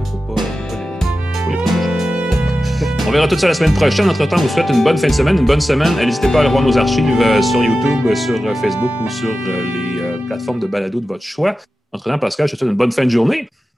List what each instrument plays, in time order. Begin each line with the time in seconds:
Already playing: fingered electric bass G1, steel-string acoustic guitar G2
0.05 closed hi-hat
0.36 steel-string acoustic guitar E3 G3 C4 E4, snare, closed hi-hat
0.69 closed hi-hat
1.01 steel-string acoustic guitar F2, fingered electric bass F2, fiddle F4, kick, closed hi-hat
1.19 fiddle G4
1.34 fiddle A4, closed hi-hat
1.51 fiddle B4
1.66 steel-string acoustic guitar F3 A3 C4 F4, snare, closed hi-hat
1.99 closed hi-hat
2.32 fingered electric bass C2, steel-string acoustic guitar E2, kick, closed hi-hat
2.65 closed hi-hat
2.83 fiddle B4
2.98 steel-string acoustic guitar F2, fiddle G4, snare, closed hi-hat
3.32 fiddle G4, closed hi-hat
3.67 fingered electric bass G2, steel-string acoustic guitar G2, kick, closed hi-hat
4.01 closed hi-hat
4.36 steel-string acoustic guitar D3 G3 B3 G4, snare, closed hi-hat
4.72 steel-string acoustic guitar B3 G4, closed hi-hat
5.09 fingered electric bass D2, steel-string acoustic guitar D3, kick, closed hi-hat
5.47 kick, closed hi-hat
5.84 steel-string acoustic guitar D3 G3 B3 G4, snare, closed hi-hat
6.22 fingered electric bass G1, steel-string acoustic guitar G2 B2 D3 G3 B3 G4, kick, crash
7.04 fiddle A4
7.85 fiddle G4
8.05 fiddle E4
8.46 fiddle D4
9.07 fiddle G4